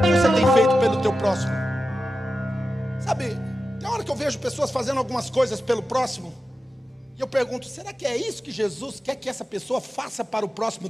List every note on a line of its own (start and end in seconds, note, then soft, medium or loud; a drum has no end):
0.00 1.88 C2 medium
0.00 0.11 G2 medium
0.00 0.92 C3 medium
0.00 0.24 F4 loud
0.00 tabla tin medium
0.00 tabla ge medium
0.12 0.43 G2 medium
0.12 0.32 C5 soft
0.21 0.45 D#4 medium
0.21 tabla tin medium
0.21 tabla ge medium
0.33 0.53 C5 soft
0.43 7.58 G2 medium
0.43 3.64 C4 medium
0.43 tabla na loud
0.43 tabla ge loud
0.92 1.40 C3 medium
1.40 8.55 C3 medium
1.88 9.03 C2 medium